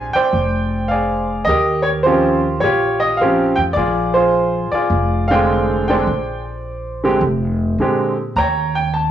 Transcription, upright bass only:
Already playing: A#1
0.15 muted upright bass stroke
0.33 F1
1.47 D#2
2.62 A#1
3.58 F2
3.76 A#1
4.72 muted upright bass stroke
4.90 F1
6.07 A#1
7.21 F1
8.36 D#2

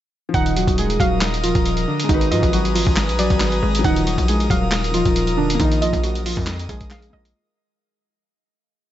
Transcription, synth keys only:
0.34 D#3 D#4
0.57 F#3 F#4
0.79 G#3 G#4
1.00 F#3 F#4
1.43 F3 F4
1.88 D3 D4
2.09 D#3 D#4
2.31 F3 F4
2.53 F#3 F#4
2.75 F3 F4
3.19 F#3 F#4
3.62 G#3 G#4
3.85 D#3 D#4
4.06 F#3 F#4
4.28 G#3 G#4
4.50 F#3 F#4
4.94 F3 F4
5.37 D3 D4
5.60 D#3 D#4
5.82 F3 F4
6.04 F#3 F#4
6.26 F3 F4
6.69 G#3 G#4

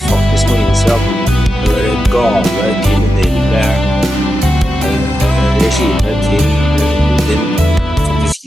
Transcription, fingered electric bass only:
0.08 G1
0.68 G1
1.27 B1
2.85 G1
3.24 C2
4.43 D2
5.21 C2
6.00 A1
6.39 D2
6.99 D2
7.58 E2
7.97 D2

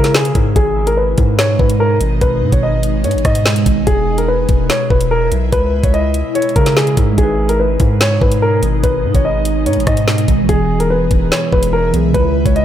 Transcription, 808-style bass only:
Already playing: C#3
0.35 G#2
0.56 G#1
1.18 G#2
1.59 G#2
2.01 G#1
2.21 G#1
2.42 G#2
2.52 G#1
3.04 G#2
3.15 G#1
3.25 G#2
3.66 G#1
3.87 E1
4.49 E1
4.90 E1
5.32 B1
5.53 C#2
5.84 C#2
6.56 C#3
6.97 G#2
7.18 G#1
7.80 G#2
8.21 G#2
8.63 G#1
8.84 G#1
9.04 G#2
9.15 G#1
9.66 G#2
9.77 G#1
9.87 G#2
10.28 G#1
10.49 E1
11.11 E1
11.53 E1
11.94 B1
12.15 C#2
12.46 C#2

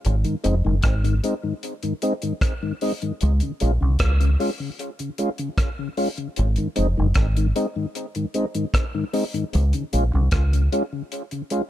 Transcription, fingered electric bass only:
0.06 G#1
0.45 F1
0.66 F#1
0.84 G#1
3.23 C#2
3.62 A#1
3.82 C2
4.01 C#2
6.39 G#1
6.78 F1
6.99 F#1
7.16 G#1
9.55 C#2
9.94 A#1
10.15 C2
10.33 C#2

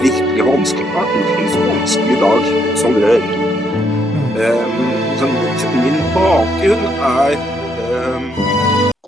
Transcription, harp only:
Already playing: F#2 D4
0.00 A3
0.26 F#3
0.51 E3
0.76 A3
1.01 F#3
1.26 D4
1.51 F#2
1.76 A3
1.99 D4
2.24 A3
2.49 F#3
2.73 E3
2.98 A3
3.24 F#3
3.49 D4
3.73 A2
3.99 A3
4.24 C4
4.49 A3
4.72 E3
4.98 D3
5.23 A3
5.49 E3
5.75 C4
6.01 E2
6.27 G3
6.80 G3
7.07 B2
7.33 A2
7.59 G3
7.85 B2
8.11 B2
8.37 G2
8.56 D3
8.75 G3

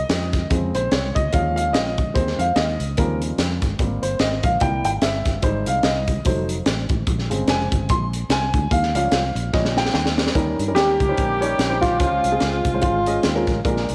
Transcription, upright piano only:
Already playing: D#5
0.50 C#3 G#3 C4
0.75 C5
0.92 C#5
1.15 D#5
1.32 F3 G#3 C#4 F5
1.56 F5
1.73 D#5
2.14 D#3 G#3 C4 C5
2.39 F5
2.56 D#5
2.98 C#3 F3 G3 C4 A#4
3.79 G3 A#3 C4
4.03 C5
4.20 D#5
4.44 F5
4.61 G3 A#3 E4 G5
4.85 G5
5.02 E5
5.42 G3 G#3 D#4 C5
5.67 F5
5.84 D#5
6.25 F#3 A3 D#4 C5
7.30 C#3 G#3 C4
7.49 G#5
7.90 C6
8.32 G#5
8.71 F5
8.94 F3 G3 C#4 F5
9.53 F3 G3 C#4 D#5
9.78 G5
9.94 G5
10.35 D#3 G3 C#4 D#4 A#4
10.68 G3 C#4 D#4 A#4
11.09 G3 C#4 D#4 C5
11.41 G3 C#4 D#4 C#5
11.70 G3 C#4 D#4 C5
12.00 C#3 G#3 C#4 F4 C5
12.32 G#3 C4 F4 G#4
12.74 G#3 C#4 F4 C5
13.07 G#3 C#4 F4 D#5
13.35 G#3 C#4 F4 A#4
13.65 A#2 G#3 D4 F4 A#4

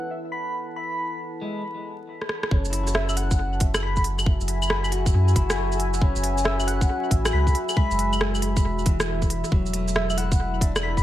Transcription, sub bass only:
2.51 F#1
4.41 F#1
5.14 F#2
5.36 F#1
6.15 F#1
7.11 A1
7.33 C#2
7.91 F#1
8.64 E1
9.52 E1

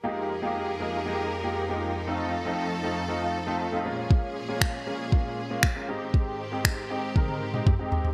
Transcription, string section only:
0.04 F2 F3 D#4 G4 G#4 A#4
2.07 A4
3.85 A#2 C#4 G#4
5.89 G#2 D#3 C4 G4

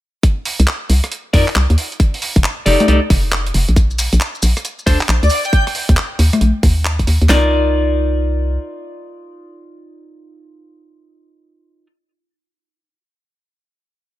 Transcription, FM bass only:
0.60 C2
0.90 C2
1.34 F2
1.56 C2
1.70 D#2
2.36 F1
2.66 F1
2.88 C2
3.10 F1
3.54 F1
3.69 A#1
4.13 A#1
4.43 A#1
4.87 D2
5.09 A#1
5.23 D2
5.89 D#2
6.19 D#2
6.41 A#1
6.63 D#2
7.07 D#2
7.22 D#2
7.29 C2

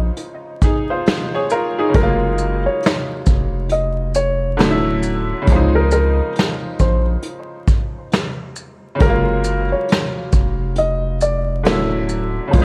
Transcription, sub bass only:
Already playing: A#1
1.95 F#1
3.27 F1
4.60 D1
5.48 C#2
6.80 A#1
9.01 F#1
10.33 F1
11.67 D1
12.54 C#2

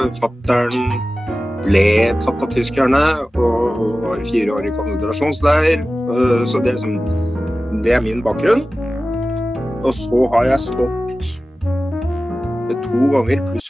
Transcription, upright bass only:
0.03 B2
0.44 A#2
0.86 G#2
1.27 F#2
1.68 F2
2.09 D#2
2.50 A#1
2.92 D2
3.19 muted upright bass stroke
3.34 D#2
3.61 muted upright bass stroke
3.75 A#1
4.16 B1
4.58 C#2
4.99 F#2
5.40 E2
5.82 B2
6.23 A2
6.64 G#2
7.07 E2
7.47 C#2
7.89 B1
8.30 A#1
8.72 G#1
9.14 A1
9.55 B1
9.96 G#1
10.37 A#1
10.51 G#1
10.65 F#1
10.78 B1
11.20 D#2
11.61 F2
12.02 D#2
12.43 A#2
12.84 G#2
13.26 F#2

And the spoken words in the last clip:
Fattern ble tatt av tyskerne og var fire år i konsentrasjonsleir. Uh, så det er, som, det er min bakgrunn. Og så har jeg stått to ganger, pluss